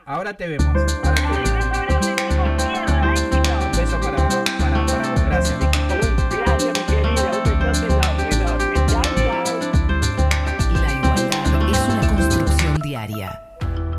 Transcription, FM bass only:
0.59 0.94 D2 medium
1.04 1.38 D2 medium
1.45 1.80 A1 medium
1.90 1.98 D2 medium
2.31 2.66 D2 medium
2.88 3.23 D2 medium
3.33 3.66 D2 medium
3.73 4.08 A1 medium
4.18 4.26 D2 medium
4.59 4.94 D2 medium
5.17 5.52 D2 loud
5.62 5.95 D2 medium
6.02 6.37 A1 medium
6.47 6.55 D2 medium
6.89 7.23 D2 medium
7.45 7.80 D2 loud
7.89 8.23 D2 medium
8.31 8.66 A1 medium
8.76 9.09 D2 medium
9.17 9.27 A1 medium
9.74 10.09 D2 medium
10.19 10.52 D2 medium
10.59 10.94 A1 medium
11.04 11.12 D2 loud
11.46 11.80 D2 medium
12.02 12.37 D2 medium
12.47 12.77 D2 medium

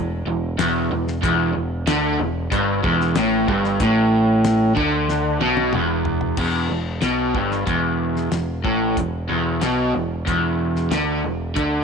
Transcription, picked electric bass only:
0.00 0.24 E1 medium
0.26 0.56 E1 medium
0.58 0.89 E1 medium
0.91 1.21 E1 medium
1.23 1.53 E1 loud
1.56 1.86 E1 medium
1.87 2.17 D2 medium
2.19 2.50 E1 medium
2.51 2.82 G1 medium
2.84 3.14 E1 medium
3.16 3.46 A1 medium
3.48 3.78 G1 medium
3.80 4.73 A1 medium
4.76 5.37 D2 loud
5.41 5.72 B1 medium
5.73 6.35 E1 medium
6.37 6.68 E1 medium
6.70 7.01 E1 medium
7.02 7.33 B1 medium
7.34 7.65 G1 medium
7.66 8.28 E1 medium
8.32 8.63 E1 medium
8.64 8.95 A1 medium
8.97 9.27 E1 medium
9.30 9.60 E1 medium
9.62 9.92 B1 medium
9.95 10.25 E1 medium
10.27 10.88 E1 medium
10.91 11.22 D2 medium
11.24 11.54 E1 medium
11.56 11.83 D2 medium

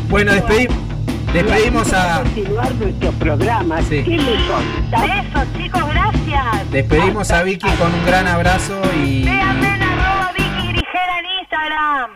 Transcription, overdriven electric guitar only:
0.10 0.28 D2 medium
0.10 0.28 A2 medium
0.30 0.48 D2 medium
0.30 0.48 A2 medium
0.50 0.68 D2 medium
0.50 0.68 A2 medium
0.70 0.88 D2 medium
0.70 0.88 A2 medium
0.90 1.07 D2 medium
0.90 1.07 A2 medium
1.08 1.26 D2 medium
1.08 1.26 A2 medium
1.28 1.46 C3 medium
1.28 1.46 G3 medium
1.28 1.47 C4 medium
1.48 1.66 D2 medium
1.48 1.66 A2 medium
1.48 1.66 D3 medium
1.68 1.85 D2 medium
1.68 1.85 A2 medium
1.86 2.04 D2 medium
1.86 2.04 A2 medium
2.07 2.24 D2 medium
2.07 2.24 A2 medium
2.25 2.43 D2 medium
2.25 2.43 A2 medium
2.45 2.62 D2 medium
2.45 2.62 A2 medium
2.63 2.81 D2 medium
2.63 2.81 A2 medium
2.83 3.01 D2 medium
2.83 3.01 A2 medium
3.02 3.20 D2 medium
3.02 3.20 A2 medium
3.21 3.39 D2 medium
3.21 3.39 A2 medium
3.40 3.58 D2 medium
3.40 3.59 A2 medium
3.60 3.77 D2 medium
3.60 3.78 A2 medium
3.79 3.96 D2 medium
3.79 3.97 A2 medium
3.98 4.16 D2 medium
3.98 4.16 A2 medium
4.18 4.37 C3 medium
4.18 4.37 G3 loud
4.18 4.37 C4 loud
4.38 4.57 F2 medium
4.38 4.57 C3 medium
4.38 4.57 F3 loud
4.58 4.76 D2 medium
4.58 4.76 A2 medium
4.58 4.77 D3 medium
4.77 4.95 D2 medium
4.77 4.95 A2 medium
4.97 5.15 D2 medium
4.97 5.15 A2 medium
5.16 5.34 D2 medium
5.16 5.34 A2 medium
5.37 5.54 D2 medium
5.37 5.54 A2 medium
5.55 5.73 D2 medium
5.55 5.73 A2 medium
5.76 5.93 D2 medium
5.76 5.93 A2 medium
5.95 6.12 D2 medium
5.95 6.12 A2 medium
6.14 6.31 D2 medium
6.14 6.31 A2 medium
6.34 6.51 D2 medium
6.34 6.51 A2 medium
6.53 6.70 D2 medium
6.53 6.70 A2 medium
6.72 6.89 D2 medium
6.72 6.89 A2 medium
6.91 7.08 D2 medium
6.91 7.09 A2 medium
7.09 7.27 D2 medium
7.09 7.27 A2 medium
7.67 8.05 D2 medium
7.67 8.06 A2 loud
7.67 8.06 D3 loud
8.06 8.25 G2 medium
8.06 8.26 D3 loud
8.06 8.26 G3 loud
8.26 8.42 D2 medium
8.26 8.42 A2 medium
8.45 8.63 D2 loud
8.45 8.64 A2 loud
8.45 8.64 D3 loud
8.65 muted overdriven electric guitar stroke medium
8.83 9.02 F2 medium
8.83 9.02 C3 loud
8.83 9.03 F3 loud
9.03 9.19 D2 medium
9.03 9.19 A2 medium
9.41 9.60 A2 loud
9.41 9.60 E3 loud
9.41 9.61 A3 loud
9.62 9.77 D2 medium
9.62 9.77 A2 medium
9.81 9.99 D2 medium
9.81 10.00 A2 loud
9.81 10.00 D3 loud
10.00 10.19 F2 loud
10.00 10.19 C3 loud
10.00 10.19 F3 loud
10.20 muted overdriven electric guitar stroke medium
10.38 10.57 G2 loud
10.38 10.58 D3 loud
10.38 10.58 G3 loud
10.59 10.73 D2 medium
10.59 10.74 A2 medium
10.77 10.80 D2 loud

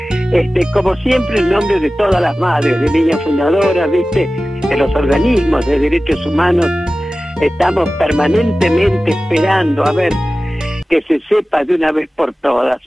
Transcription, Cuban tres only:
0.11 0.59 F#4 medium
0.61 1.10 D#5 medium
1.11 1.36 D5 medium
1.37 1.61 F4 medium
1.61 2.10 A#4 medium
2.12 2.60 D5 medium
2.62 2.86 F4 medium
2.87 3.11 A#4 medium
3.12 3.60 F5 medium
3.62 4.10 C5 medium
4.12 4.61 A4 medium
4.62 5.11 F5 medium
5.12 5.36 D5 medium
5.37 5.61 F4 medium
5.62 6.10 A#4 medium
6.12 6.60 D5 medium
6.62 6.86 F4 medium
6.87 7.11 A#4 medium
7.12 7.36 F5 medium
7.62 8.10 F5 medium
8.11 8.60 B4 medium
8.62 9.10 F4 medium
9.11 9.35 F#4 medium
9.36 9.85 D#4 medium
9.86 10.10 F#4 medium
10.11 10.59 G#4 medium
10.61 10.83 D5 medium

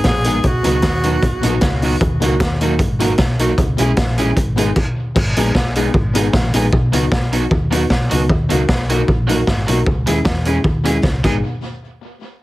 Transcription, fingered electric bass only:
0.05 0.38 A#1 medium
0.44 0.62 B1 loud
0.65 0.81 C#2 medium
0.83 1.17 D#2 medium
1.22 1.40 B1 medium
1.43 1.59 A#1 loud
1.62 1.95 C#2 medium
2.01 2.19 D#2 loud
2.22 2.38 C#2 medium
2.40 2.81 D#2 medium
2.79 3.13 G#1 medium
3.19 3.52 B1 medium
3.58 3.76 C#2 loud
3.79 3.95 B1 loud
3.97 4.31 A#1 loud
4.37 4.70 G#1 loud
5.16 5.33 G#1 loud
5.37 5.52 A#1 loud
5.94 6.27 G#1 loud
6.34 6.51 A#1 medium
6.54 6.70 A#1 medium
6.73 6.94 B1 loud
6.94 7.09 C#2 loud
7.12 7.45 B1 medium
7.51 7.84 D#2 loud
7.91 8.08 B1 medium
8.12 8.27 C#2 loud
8.29 8.47 D#2 loud
8.51 8.66 C#2 loud
8.69 9.02 B1 loud
9.08 9.41 A#1 medium
9.48 9.65 G#1 medium
9.68 9.84 B1 medium
9.87 10.04 C#2 loud
10.08 10.23 D#2 medium
10.25 10.58 E2 medium
10.64 10.97 D#2 medium
11.03 11.21 C#2 medium
11.24 11.41 G#1 medium

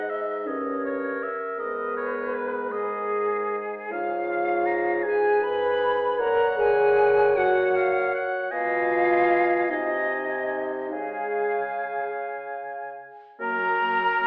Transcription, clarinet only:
0.00 0.46 B4 soft
0.46 3.59 A#4 medium
3.91 5.07 C#5 medium
5.05 6.20 B4 medium
6.20 8.48 C#5 medium
8.51 9.68 D#5 medium
9.70 10.60 D#5 medium
10.91 13.02 F5 medium

